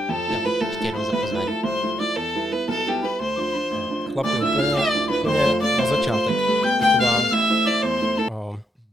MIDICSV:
0, 0, Header, 1, 4, 480
1, 0, Start_track
1, 0, Tempo, 343643
1, 122, Time_signature, 6, 3, 24, 8
1, 11571, End_track
2, 0, Start_track
2, 0, Title_t, "Tin whistle"
2, 0, Program_c, 0, 75
2, 0, Note_on_c, 0, 79, 74
2, 135, Note_on_c, 0, 81, 82
2, 156, Note_off_c, 0, 79, 0
2, 628, Note_on_c, 0, 83, 77
2, 649, Note_off_c, 0, 81, 0
2, 847, Note_off_c, 0, 83, 0
2, 856, Note_on_c, 0, 81, 73
2, 1254, Note_off_c, 0, 81, 0
2, 1291, Note_on_c, 0, 83, 50
2, 1364, Note_on_c, 0, 84, 72
2, 1385, Note_off_c, 0, 83, 0
2, 1582, Note_off_c, 0, 84, 0
2, 1591, Note_on_c, 0, 83, 90
2, 1741, Note_off_c, 0, 83, 0
2, 1918, Note_on_c, 0, 83, 70
2, 2071, Note_on_c, 0, 81, 80
2, 2092, Note_off_c, 0, 83, 0
2, 2286, Note_on_c, 0, 84, 89
2, 2307, Note_off_c, 0, 81, 0
2, 2787, Note_on_c, 0, 86, 87
2, 2808, Note_off_c, 0, 84, 0
2, 3003, Note_off_c, 0, 86, 0
2, 3011, Note_on_c, 0, 81, 85
2, 3411, Note_off_c, 0, 81, 0
2, 3738, Note_on_c, 0, 81, 78
2, 4193, Note_off_c, 0, 81, 0
2, 4222, Note_on_c, 0, 83, 68
2, 4458, Note_on_c, 0, 84, 70
2, 4479, Note_off_c, 0, 83, 0
2, 4695, Note_on_c, 0, 86, 64
2, 4709, Note_off_c, 0, 84, 0
2, 4750, Note_on_c, 0, 84, 70
2, 4764, Note_off_c, 0, 86, 0
2, 4933, Note_on_c, 0, 83, 64
2, 4947, Note_off_c, 0, 84, 0
2, 4987, Note_on_c, 0, 84, 70
2, 5001, Note_off_c, 0, 83, 0
2, 5669, Note_off_c, 0, 84, 0
2, 5911, Note_on_c, 0, 86, 91
2, 6138, Note_off_c, 0, 86, 0
2, 6146, Note_on_c, 0, 88, 90
2, 6405, Note_on_c, 0, 89, 97
2, 6426, Note_off_c, 0, 88, 0
2, 6630, Note_on_c, 0, 86, 86
2, 6651, Note_off_c, 0, 89, 0
2, 7097, Note_on_c, 0, 83, 80
2, 7118, Note_off_c, 0, 86, 0
2, 7324, Note_off_c, 0, 83, 0
2, 7332, Note_on_c, 0, 86, 94
2, 7378, Note_on_c, 0, 84, 102
2, 7392, Note_off_c, 0, 86, 0
2, 7789, Note_off_c, 0, 84, 0
2, 7826, Note_on_c, 0, 86, 100
2, 8053, Note_off_c, 0, 86, 0
2, 8053, Note_on_c, 0, 86, 84
2, 8110, Note_on_c, 0, 84, 91
2, 8124, Note_off_c, 0, 86, 0
2, 8542, Note_off_c, 0, 84, 0
2, 8552, Note_on_c, 0, 84, 99
2, 8781, Note_on_c, 0, 83, 109
2, 8802, Note_off_c, 0, 84, 0
2, 9264, Note_on_c, 0, 91, 107
2, 9285, Note_off_c, 0, 83, 0
2, 9492, Note_off_c, 0, 91, 0
2, 9509, Note_on_c, 0, 91, 113
2, 9766, Note_on_c, 0, 89, 100
2, 9787, Note_off_c, 0, 91, 0
2, 10209, Note_on_c, 0, 88, 100
2, 10230, Note_off_c, 0, 89, 0
2, 10689, Note_on_c, 0, 86, 90
2, 10710, Note_off_c, 0, 88, 0
2, 10921, Note_off_c, 0, 86, 0
2, 10921, Note_on_c, 0, 86, 94
2, 10978, Note_on_c, 0, 84, 102
2, 10992, Note_off_c, 0, 86, 0
2, 11421, Note_on_c, 0, 81, 86
2, 11442, Note_off_c, 0, 84, 0
2, 11571, Note_off_c, 0, 81, 0
2, 11571, End_track
3, 0, Start_track
3, 0, Title_t, "Fiddle"
3, 0, Program_c, 1, 110
3, 0, Note_on_c, 1, 67, 77
3, 143, Note_on_c, 1, 69, 98
3, 164, Note_off_c, 1, 67, 0
3, 627, Note_on_c, 1, 71, 99
3, 648, Note_off_c, 1, 69, 0
3, 849, Note_on_c, 1, 69, 90
3, 870, Note_off_c, 1, 71, 0
3, 1329, Note_off_c, 1, 69, 0
3, 1338, Note_on_c, 1, 72, 72
3, 1573, Note_on_c, 1, 71, 94
3, 1593, Note_off_c, 1, 72, 0
3, 1714, Note_on_c, 1, 72, 76
3, 1735, Note_off_c, 1, 71, 0
3, 1882, Note_on_c, 1, 71, 85
3, 1903, Note_off_c, 1, 72, 0
3, 2058, Note_on_c, 1, 69, 92
3, 2079, Note_off_c, 1, 71, 0
3, 2290, Note_off_c, 1, 69, 0
3, 2299, Note_on_c, 1, 72, 89
3, 2752, Note_off_c, 1, 72, 0
3, 2788, Note_on_c, 1, 74, 84
3, 3023, Note_on_c, 1, 69, 95
3, 3044, Note_off_c, 1, 74, 0
3, 3518, Note_on_c, 1, 71, 98
3, 3539, Note_off_c, 1, 69, 0
3, 3743, Note_off_c, 1, 71, 0
3, 3770, Note_on_c, 1, 69, 89
3, 4025, Note_on_c, 1, 67, 78
3, 4046, Note_off_c, 1, 69, 0
3, 4255, Note_on_c, 1, 71, 79
3, 4276, Note_off_c, 1, 67, 0
3, 4472, Note_off_c, 1, 71, 0
3, 4485, Note_on_c, 1, 72, 90
3, 5626, Note_off_c, 1, 72, 0
3, 5929, Note_on_c, 1, 74, 99
3, 6156, Note_off_c, 1, 74, 0
3, 6204, Note_on_c, 1, 76, 86
3, 6437, Note_on_c, 1, 77, 102
3, 6458, Note_off_c, 1, 76, 0
3, 6643, Note_off_c, 1, 77, 0
3, 6667, Note_on_c, 1, 74, 97
3, 7099, Note_off_c, 1, 74, 0
3, 7135, Note_on_c, 1, 71, 87
3, 7336, Note_off_c, 1, 71, 0
3, 7352, Note_on_c, 1, 72, 115
3, 7799, Note_off_c, 1, 72, 0
3, 7849, Note_on_c, 1, 74, 108
3, 8081, Note_on_c, 1, 72, 111
3, 8102, Note_off_c, 1, 74, 0
3, 8534, Note_off_c, 1, 72, 0
3, 8543, Note_on_c, 1, 72, 98
3, 8776, Note_on_c, 1, 71, 105
3, 8797, Note_off_c, 1, 72, 0
3, 9280, Note_on_c, 1, 79, 113
3, 9301, Note_off_c, 1, 71, 0
3, 9500, Note_off_c, 1, 79, 0
3, 9513, Note_on_c, 1, 79, 101
3, 9742, Note_off_c, 1, 79, 0
3, 9782, Note_on_c, 1, 77, 110
3, 10240, Note_on_c, 1, 76, 116
3, 10261, Note_off_c, 1, 77, 0
3, 10706, Note_on_c, 1, 74, 106
3, 10727, Note_off_c, 1, 76, 0
3, 10929, Note_on_c, 1, 72, 104
3, 10950, Note_off_c, 1, 74, 0
3, 11432, Note_on_c, 1, 69, 91
3, 11453, Note_off_c, 1, 72, 0
3, 11571, Note_off_c, 1, 69, 0
3, 11571, End_track
4, 0, Start_track
4, 0, Title_t, "Upright piano"
4, 0, Program_c, 2, 0
4, 125, Note_on_c, 2, 41, 70
4, 390, Note_on_c, 2, 53, 50
4, 396, Note_on_c, 2, 57, 46
4, 406, Note_on_c, 2, 64, 52
4, 600, Note_off_c, 2, 41, 0
4, 601, Note_off_c, 2, 53, 0
4, 607, Note_off_c, 2, 57, 0
4, 613, Note_off_c, 2, 64, 0
4, 622, Note_on_c, 2, 53, 45
4, 628, Note_on_c, 2, 57, 39
4, 634, Note_on_c, 2, 64, 48
4, 850, Note_on_c, 2, 36, 57
4, 1012, Note_off_c, 2, 53, 0
4, 1015, Note_off_c, 2, 57, 0
4, 1019, Note_off_c, 2, 64, 0
4, 1115, Note_on_c, 2, 53, 48
4, 1119, Note_on_c, 2, 57, 47
4, 1122, Note_on_c, 2, 64, 45
4, 1312, Note_off_c, 2, 53, 0
4, 1323, Note_off_c, 2, 57, 0
4, 1324, Note_off_c, 2, 36, 0
4, 1328, Note_off_c, 2, 64, 0
4, 1333, Note_on_c, 2, 53, 45
4, 1344, Note_on_c, 2, 57, 43
4, 1349, Note_on_c, 2, 64, 50
4, 1571, Note_on_c, 2, 36, 62
4, 1727, Note_off_c, 2, 53, 0
4, 1734, Note_off_c, 2, 57, 0
4, 1738, Note_off_c, 2, 64, 0
4, 1830, Note_on_c, 2, 53, 50
4, 1840, Note_on_c, 2, 57, 51
4, 1842, Note_on_c, 2, 64, 59
4, 2040, Note_off_c, 2, 57, 0
4, 2041, Note_off_c, 2, 53, 0
4, 2047, Note_off_c, 2, 36, 0
4, 2047, Note_off_c, 2, 64, 0
4, 2061, Note_on_c, 2, 57, 44
4, 2062, Note_on_c, 2, 53, 46
4, 2068, Note_on_c, 2, 64, 58
4, 2282, Note_on_c, 2, 36, 62
4, 2454, Note_off_c, 2, 53, 0
4, 2454, Note_off_c, 2, 57, 0
4, 2458, Note_off_c, 2, 64, 0
4, 2547, Note_on_c, 2, 53, 48
4, 2551, Note_on_c, 2, 57, 42
4, 2557, Note_on_c, 2, 64, 52
4, 2763, Note_off_c, 2, 36, 0
4, 2766, Note_off_c, 2, 57, 0
4, 2768, Note_off_c, 2, 53, 0
4, 2775, Note_off_c, 2, 64, 0
4, 2787, Note_on_c, 2, 57, 45
4, 2789, Note_on_c, 2, 53, 47
4, 2796, Note_on_c, 2, 64, 53
4, 2970, Note_off_c, 2, 57, 0
4, 2972, Note_off_c, 2, 53, 0
4, 2976, Note_off_c, 2, 64, 0
4, 3022, Note_on_c, 2, 40, 63
4, 3283, Note_on_c, 2, 55, 52
4, 3292, Note_on_c, 2, 59, 49
4, 3294, Note_on_c, 2, 64, 64
4, 3487, Note_off_c, 2, 55, 0
4, 3490, Note_off_c, 2, 59, 0
4, 3495, Note_off_c, 2, 40, 0
4, 3501, Note_off_c, 2, 64, 0
4, 3508, Note_on_c, 2, 55, 40
4, 3511, Note_on_c, 2, 59, 47
4, 3522, Note_on_c, 2, 64, 52
4, 3745, Note_on_c, 2, 35, 67
4, 3899, Note_off_c, 2, 55, 0
4, 3901, Note_off_c, 2, 59, 0
4, 3908, Note_off_c, 2, 64, 0
4, 4000, Note_on_c, 2, 55, 50
4, 4010, Note_on_c, 2, 59, 42
4, 4014, Note_on_c, 2, 64, 58
4, 4204, Note_off_c, 2, 55, 0
4, 4211, Note_off_c, 2, 59, 0
4, 4214, Note_off_c, 2, 64, 0
4, 4217, Note_off_c, 2, 35, 0
4, 4225, Note_on_c, 2, 55, 51
4, 4232, Note_on_c, 2, 59, 38
4, 4235, Note_on_c, 2, 64, 44
4, 4411, Note_off_c, 2, 55, 0
4, 4415, Note_off_c, 2, 59, 0
4, 4417, Note_off_c, 2, 64, 0
4, 4463, Note_on_c, 2, 38, 58
4, 4711, Note_on_c, 2, 53, 57
4, 4720, Note_on_c, 2, 60, 47
4, 4726, Note_on_c, 2, 62, 53
4, 4930, Note_off_c, 2, 53, 0
4, 4936, Note_off_c, 2, 38, 0
4, 4938, Note_off_c, 2, 60, 0
4, 4938, Note_off_c, 2, 62, 0
4, 4951, Note_on_c, 2, 53, 49
4, 4959, Note_on_c, 2, 60, 39
4, 4959, Note_on_c, 2, 62, 56
4, 5180, Note_on_c, 2, 33, 59
4, 5342, Note_off_c, 2, 53, 0
4, 5347, Note_off_c, 2, 60, 0
4, 5347, Note_off_c, 2, 62, 0
4, 5445, Note_on_c, 2, 53, 40
4, 5453, Note_on_c, 2, 60, 47
4, 5455, Note_on_c, 2, 62, 52
4, 5653, Note_off_c, 2, 53, 0
4, 5655, Note_off_c, 2, 33, 0
4, 5662, Note_off_c, 2, 60, 0
4, 5665, Note_off_c, 2, 62, 0
4, 5674, Note_on_c, 2, 53, 40
4, 5683, Note_on_c, 2, 60, 38
4, 5686, Note_on_c, 2, 62, 48
4, 5856, Note_off_c, 2, 53, 0
4, 5862, Note_off_c, 2, 60, 0
4, 5864, Note_off_c, 2, 62, 0
4, 5920, Note_on_c, 2, 26, 73
4, 5921, Note_on_c, 2, 38, 66
4, 6162, Note_on_c, 2, 53, 60
4, 6174, Note_on_c, 2, 62, 52
4, 6175, Note_on_c, 2, 64, 62
4, 6368, Note_off_c, 2, 53, 0
4, 6376, Note_off_c, 2, 62, 0
4, 6378, Note_off_c, 2, 64, 0
4, 6385, Note_off_c, 2, 38, 0
4, 6389, Note_on_c, 2, 53, 58
4, 6397, Note_on_c, 2, 62, 44
4, 6399, Note_on_c, 2, 64, 59
4, 6644, Note_on_c, 2, 33, 69
4, 6780, Note_off_c, 2, 53, 0
4, 6785, Note_off_c, 2, 62, 0
4, 6786, Note_off_c, 2, 64, 0
4, 6897, Note_on_c, 2, 53, 51
4, 6901, Note_on_c, 2, 62, 41
4, 6910, Note_on_c, 2, 64, 58
4, 7094, Note_off_c, 2, 53, 0
4, 7100, Note_off_c, 2, 62, 0
4, 7101, Note_off_c, 2, 64, 0
4, 7106, Note_off_c, 2, 33, 0
4, 7115, Note_on_c, 2, 53, 49
4, 7121, Note_on_c, 2, 62, 50
4, 7122, Note_on_c, 2, 64, 58
4, 7292, Note_off_c, 2, 26, 0
4, 7296, Note_off_c, 2, 53, 0
4, 7300, Note_off_c, 2, 62, 0
4, 7300, Note_off_c, 2, 64, 0
4, 7351, Note_on_c, 2, 41, 66
4, 7356, Note_on_c, 2, 29, 63
4, 7619, Note_on_c, 2, 57, 60
4, 7628, Note_on_c, 2, 60, 52
4, 7632, Note_on_c, 2, 65, 63
4, 7818, Note_off_c, 2, 41, 0
4, 7834, Note_off_c, 2, 57, 0
4, 7845, Note_off_c, 2, 60, 0
4, 7848, Note_off_c, 2, 65, 0
4, 7855, Note_on_c, 2, 57, 59
4, 7866, Note_on_c, 2, 60, 49
4, 7869, Note_on_c, 2, 65, 65
4, 8074, Note_on_c, 2, 36, 66
4, 8234, Note_off_c, 2, 57, 0
4, 8240, Note_off_c, 2, 60, 0
4, 8242, Note_off_c, 2, 65, 0
4, 8332, Note_on_c, 2, 57, 51
4, 8342, Note_on_c, 2, 60, 48
4, 8346, Note_on_c, 2, 65, 65
4, 8532, Note_off_c, 2, 57, 0
4, 8538, Note_off_c, 2, 36, 0
4, 8538, Note_off_c, 2, 60, 0
4, 8545, Note_off_c, 2, 65, 0
4, 8553, Note_on_c, 2, 57, 57
4, 8559, Note_on_c, 2, 60, 46
4, 8566, Note_on_c, 2, 65, 60
4, 8727, Note_off_c, 2, 29, 0
4, 8733, Note_off_c, 2, 57, 0
4, 8736, Note_off_c, 2, 60, 0
4, 8741, Note_off_c, 2, 65, 0
4, 8783, Note_on_c, 2, 43, 69
4, 8784, Note_on_c, 2, 31, 60
4, 9043, Note_on_c, 2, 57, 60
4, 9052, Note_on_c, 2, 67, 56
4, 9057, Note_on_c, 2, 59, 50
4, 9246, Note_off_c, 2, 57, 0
4, 9249, Note_off_c, 2, 59, 0
4, 9251, Note_off_c, 2, 43, 0
4, 9252, Note_off_c, 2, 67, 0
4, 9267, Note_on_c, 2, 57, 55
4, 9270, Note_on_c, 2, 59, 47
4, 9273, Note_on_c, 2, 67, 53
4, 9500, Note_on_c, 2, 38, 74
4, 9654, Note_off_c, 2, 57, 0
4, 9656, Note_off_c, 2, 59, 0
4, 9658, Note_off_c, 2, 67, 0
4, 9751, Note_on_c, 2, 57, 51
4, 9758, Note_on_c, 2, 59, 44
4, 9769, Note_on_c, 2, 67, 62
4, 9968, Note_off_c, 2, 38, 0
4, 9971, Note_off_c, 2, 57, 0
4, 9978, Note_off_c, 2, 59, 0
4, 9980, Note_off_c, 2, 67, 0
4, 9992, Note_on_c, 2, 57, 51
4, 9999, Note_on_c, 2, 59, 48
4, 10001, Note_on_c, 2, 67, 55
4, 10157, Note_off_c, 2, 31, 0
4, 10170, Note_off_c, 2, 57, 0
4, 10174, Note_off_c, 2, 59, 0
4, 10176, Note_off_c, 2, 67, 0
4, 10225, Note_on_c, 2, 45, 67
4, 10226, Note_on_c, 2, 33, 72
4, 10476, Note_on_c, 2, 57, 57
4, 10478, Note_on_c, 2, 60, 53
4, 10478, Note_on_c, 2, 64, 57
4, 10678, Note_off_c, 2, 57, 0
4, 10685, Note_off_c, 2, 64, 0
4, 10686, Note_off_c, 2, 60, 0
4, 10689, Note_off_c, 2, 45, 0
4, 10699, Note_on_c, 2, 57, 51
4, 10706, Note_on_c, 2, 64, 61
4, 10707, Note_on_c, 2, 60, 45
4, 10935, Note_on_c, 2, 40, 71
4, 11087, Note_off_c, 2, 57, 0
4, 11091, Note_off_c, 2, 64, 0
4, 11092, Note_off_c, 2, 60, 0
4, 11189, Note_on_c, 2, 60, 47
4, 11192, Note_on_c, 2, 57, 51
4, 11200, Note_on_c, 2, 64, 56
4, 11393, Note_off_c, 2, 57, 0
4, 11395, Note_off_c, 2, 60, 0
4, 11402, Note_off_c, 2, 40, 0
4, 11406, Note_off_c, 2, 64, 0
4, 11414, Note_on_c, 2, 57, 54
4, 11416, Note_on_c, 2, 60, 41
4, 11427, Note_on_c, 2, 64, 53
4, 11571, Note_off_c, 2, 33, 0
4, 11571, Note_off_c, 2, 57, 0
4, 11571, Note_off_c, 2, 60, 0
4, 11571, Note_off_c, 2, 64, 0
4, 11571, End_track
0, 0, End_of_file